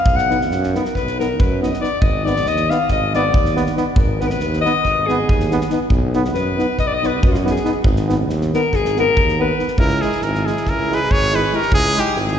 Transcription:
Already playing: F5
0.06 B1, kick
0.16 F#5, snare
0.29 B3 D#4, snare
0.41 snare
0.51 F#2, snare
0.63 snare
0.73 B3 D#4 A#4, snare
0.85 snare
0.95 B1 B4, kick, snare
1.07 snare
1.18 B3 D#4 A#4, snare
1.40 F#2 B4, kick
1.61 B3 D#4 D#5, snare
1.74 snare
1.80 B3 D#4 D5, snare
2.01 G#1 D#5, kick
2.24 B3 D#4 D5, snare
2.36 snare
2.46 D#2 D#5, snare
2.56 snare
2.69 B3 D#4 F5, snare
2.88 G#1 D#5, kick, snare
3.14 B3 D#4 D5, snare
3.34 D#2, kick
3.45 snare
3.55 B3 D#4, snare
3.66 snare
3.76 B3 D#4, snare
3.96 G#1 A#4, kick
4.20 B3 D#4 B4, snare
4.28 A#4 B4, snare
4.40 D#2, snare
4.53 snare
4.61 B3 D#4 D#5
4.65 snare
4.85 G#1, kick, snare
5.07 B3 D#4 G#4, snare
5.29 D#2, kick
5.40 snare
5.50 B3 D#4, snare
5.61 snare
5.70 B3 D#4, snare
5.90 B1, kick
6.13 B3 D#4, snare
6.25 snare
6.34 F#2 B4, snare
6.58 B3 D#4, snare
6.78 B1 D#5, kick, snare
6.87 D5
6.94 D#5
7.02 B3 D#4, snare
7.06 B4
7.23 F#2 F#4, kick
7.32 F4, snare
7.38 F#4
7.44 B3 D#4, snare
7.50 G#4
7.56 snare
7.64 B3 D#4, snare
7.84 G#1, kick
7.96 snare
8.08 B3 D#4, snare
8.28 D#2, snare
8.41 snare
8.53 B3 D#4 A#4, snare
8.73 G#1 G#4, kick, snare
8.85 snare
8.96 B3 D#4 A#4, snare
9.16 D#2, kick
9.28 snare
9.39 B3 D#4 B4
9.58 B3 D#4, snare
9.68 snare
9.78 C#2 E4 A#4, kick
9.89 snare
10.01 G#3 E4 G#4, snare
10.12 snare
10.22 G#1 E4 A#4, snare
10.35 snare
10.46 G#3 E4 G#4, snare
10.57 snare
10.66 C#2 E4 A#4, kick, snare
10.89 G#3 E4, snare
10.94 G#4 B4
11.11 G#1 G#4 C#5, kick
11.32 G#3 E4 G#4 B4, snare
11.51 G#3 E4 G4, snare
11.55 A#4
11.62 snare
11.72 C#2 E4 G#4, kick
11.85 snare
11.94 G#3 E4, snare
11.99 D#4 G4
12.07 snare
12.16 G#1 E4 G#4, snare
12.27 snare

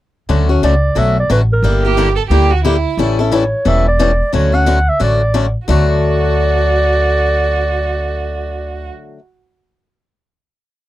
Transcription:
0.29 D2 D3 F#3 A3 C#4 F#4
0.49 A3 C#4 F#4
0.62 C#2 D3 F#3 A3 C#4 F#4 D5
0.95 B1 D3 F#3 A3 C#4 F#4 E5
1.20 D5
1.30 A1 D3 F#3 A3 C#4 F#4 B4
1.53 A#4
1.62 G1 D3 G3 A#3 E4 G4
1.82 A#3 E4 G4
1.97 D3 G3 A#3 E4 G4
2.16 A4
2.29 D2 D3 G3 A#3 E4 G4
2.51 F#4
2.65 D3 G3 A#3 E4 G4
2.97 A1 E3 G3 C#4 E4 A4
3.19 C#4 E4 A4
3.31 E3 G3 C#4 E4 A4 C#5
3.65 E1 E3 G3 C#4 E4 A4 E5
3.88 D5
3.99 E3 G3 C#4 E4 A4
4.33 D2 D3 F#3 A3 C#4 F#4 C#5
4.52 A3 C#4 F#4 F#5
4.66 D3 F#3 A3 C#4 F#4
4.89 E5
4.99 A1 D3 F#3 A3 C#4 F#4 D5
5.34 D3 F#3 A3 C#4 F#4
5.68 D2 D3 F#3 A3 F#4 D5

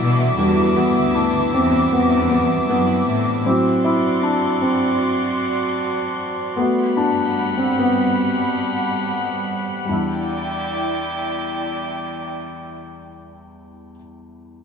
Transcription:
Already playing: G3 A3 D4 E4 F#4 G4 E5 D6
0.00 B2 E3 G3 D4 E4
0.37 E2 B2 E3 G3 D4 E4 F#4
0.76 E3 G3 B3 D4 E4
0.97 D2
1.14 E2 B2 E3 G3 D4 E4
1.52 E2 E3 G3 C4 D4 E4
1.71 E3 G3 D4 E4
1.93 E2 B3
2.09 E3 G3 D4 E4
2.29 E3 G3 B3 D4 E4
2.68 E2 F#2 B2 E3 G3 B3 D4 E4
2.87 E3 G3 D4 E4
3.05 A2 E3 G3 D4 E4
3.45 F#3 C4 E4 F#4 D5 C6
3.84 E4
4.23 D4
4.62 C4
6.57 G3 A3 B3 F#4 F#5 B5
6.97 D4
7.58 C4
7.79 B3
9.85 E2 G3 D4 E4 D5 G5
9.91 E4

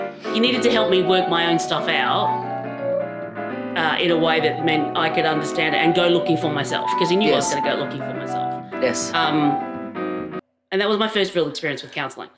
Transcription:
Already playing: D2
0.24 A3 C4 D#4 F#4
0.47 A1
0.53 A3 C4 D#4 F#4
0.77 C5
0.89 G1 A3 C4 D#4 F#4 D#5
1.05 F#5
1.19 A3 B3 D4 F#4 G5
1.33 E5
1.48 F#5
1.62 D2 D#5
1.77 A3 B3 D4 F#4 E5
1.93 G5
2.06 B1 F#5
2.21 A5
2.27 A3 B3 D4 F#4
2.37 G5
2.42 A3 C#4 D4 F4
2.50 E5
2.63 A3 C#4 D4 F4 D#5
2.78 A#1 C#5
2.92 D5
2.99 G#3 D4 E4 F4
3.22 A1
3.35 G#3 D4 E4 F4
3.49 B3 C4 D4 G4
3.94 E2
4.08 B3 C4 D4 G4
4.37 B1 F#5
4.53 G5
4.59 B3 C4 D4 G4
4.67 F#5
4.73 A3 C4 D#4 F#4
4.81 D#5
4.95 A3 C4 D#4 F#4
5.10 F#2 F#5
5.31 A3 C4 D#4 F#4
5.54 E2 F#5
5.67 A3 C4 D#4 F#4 G5
5.83 G3 B3 D4 F#4 F#5
5.97 D5
6.26 B1 F#5
6.41 G3 B3 D4 F#4
6.69 D2 A5
6.84 B5
6.91 G3 B3 D4 F#4
7.00 A5
7.05 G3 C4 E4 F4
7.16 F5
7.26 G3 C4 E4 F4
7.42 G1 A5
7.63 G#3 B3 D4 F4
7.86 C2
7.99 G#3 B3 D4 F4 E5
8.13 G3 B3 D4 E4
8.29 F#5
8.58 G2
8.71 G3 B3 D4 E4
9.01 A2
9.15 F#5
9.22 G3 B3 D4 E4
9.36 G3 B3 C4 E4
9.43 G5
9.58 G3 B3 C4 E4
9.74 G#2
9.95 F#3 A#3 C4 D#4
10.17 D#2
10.31 F#3 A#3 C4 D#4

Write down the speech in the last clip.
he needed to help me work my own stuff out uh, in a way that meant I could understand it and go looking for myself because he knew I was going to go looking for myself. Yes. Um, and that was my first real experience with counselling.